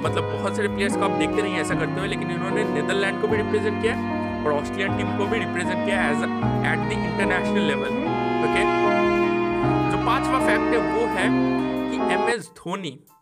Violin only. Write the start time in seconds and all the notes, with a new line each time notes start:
0.04 B4
0.91 G#4
1.32 F#4
1.72 F4
4.87 D#4
5.27 F4
5.64 D#4
6.03 F#4
6.42 G#4
6.82 A#4
7.22 B4
8.06 G#4
8.85 F4
9.23 D#4
9.62 G#4
10.01 F#4
10.40 A4
11.19 F4
11.59 D#4
11.98 G#4